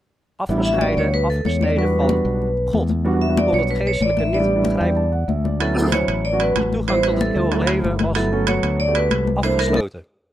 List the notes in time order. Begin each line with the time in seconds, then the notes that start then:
0.49 A1 G3 B3 D4 E4, high conga
0.57 G3 B3 D4 E4
0.65 E5, high conga
0.73 G3 B3 D4 F#4
0.81 D5, high conga
0.97 D2 C#5, high conga
1.13 B4, high conga
1.29 A4, high conga
1.45 E2 C#5, high conga
1.61 D5, high conga
1.76 G3 B3 D4 F#4 B4, high conga
1.84 G3 B3 D4 F#4
1.93 high conga
2.01 G3 B3 D4 F#4
2.09 high conga
2.25 B1, high conga
2.42 high conga
2.57 high conga
2.73 E2, high conga
2.89 high conga
3.05 G3 B3 D4 F#4, high conga
3.13 G3 B3 D4 F#4
3.21 E5, high conga
3.29 G3 B3 D4 F#4
3.37 D5, high conga
3.53 B1 C#5, high conga
3.70 B4, high conga
3.86 C#5, high conga
4.01 A1 D5, high conga
4.17 E5, high conga
4.33 G3 B3 D4 E4 D5, high conga
4.40 G3 B3 D4 G4
4.48 high conga
4.56 G3 B3 D4 E4
4.65 high conga
4.80 E2 G5, high conga
4.96 A5, high conga
5.12 F#5, high conga
5.28 D2 E5, high conga
5.44 D5, high conga
5.60 F#3 B3 C#4 E4 A4, high conga, high timbale
5.76 F#3 B3 C#4 E4, high conga
5.86 C5
5.92 F#3 B3 C#4 E4 C#5, high conga, high timbale
6.08 A1, high conga, high timbale
6.25 D5, high conga
6.32 F#3 B3 C#4 F#4
6.40 B4, high conga, high timbale
6.56 A1, high conga, high timbale, low timbale
6.73 high conga
6.88 G3 B3 C4 E4 C5, high timbale
7.03 B4, high conga, high timbale
7.12 G3 B3 C4 E4
7.21 A4, high conga
7.35 D2, high conga
7.51 F#3 A3 C4 E4, high conga, high timbale
7.67 high conga, high timbale
7.84 G1, high conga
7.99 high conga, high timbale
8.15 F#3 A3 B3 E4 A4, high conga, high timbale
8.32 F#3 A3 B3 C#4, high conga
8.47 F#3 A3 B3 F#4 C#5, high conga, high timbale
8.63 D2, high conga, high timbale
8.79 D5, high conga
8.87 A3 B3 F#4 G4
8.95 B4, high conga, high timbale
9.11 C2, high conga, high timbale
9.27 high conga
9.43 A3 A#3 D4 E4 C5, high conga, high timbale
9.59 A#4, high conga, high timbale
9.67 A3 A#3 D4 E4
9.74 A4, high conga